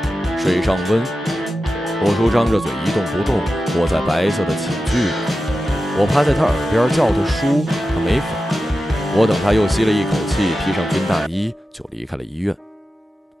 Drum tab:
CC |----------------|----------------|----------------|x---------------|
HH |x-x-x-x-x-x-x-x-|x-x-x-x-x-x-x-x-|x-x-x-x---------|----o---o---o---|
SD |----o--o----o---|----o-------o---|----o---o-o-o-o-|----o-------o---|
BD |o-o---o---------|o-----o-o-------|o-o---o---------|o-----o-o-----o-|

CC |----------------|----------------|------x---------|
HH |o---o---o---o---|o---o---o---o---|o---o-------o---|
SD |----o-------o---|----o-------o---|----o-------o-o-|
BD |o-----o-o-----o-|o-----o-o-----o-|o-----o---------|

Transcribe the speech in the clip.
水上温。我叔张着嘴一动不动，裹在白色的寝具里。我趴在他耳边叫他叔，他没反应。我等他又吸了一口气，披上军大衣就离开了医院。